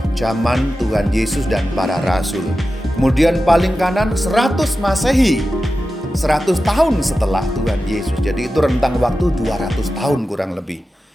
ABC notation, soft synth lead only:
X:1
M:4/4
L:1/16
Q:"Swing 16ths" 1/4=118
K:Ebmix
V:1 name="Soft synth lead"
z16 | z8 z c c2 z4 | B2 A A z6 z F2 F F z | z16 |
z16 |]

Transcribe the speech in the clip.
zaman Tuhan Yesus dan para rasul. Kemudian paling kanan 100 Masehi. 100 tahun setelah Tuhan Yesus. Jadi itu rentang waktu 200 tahun kurang lebih.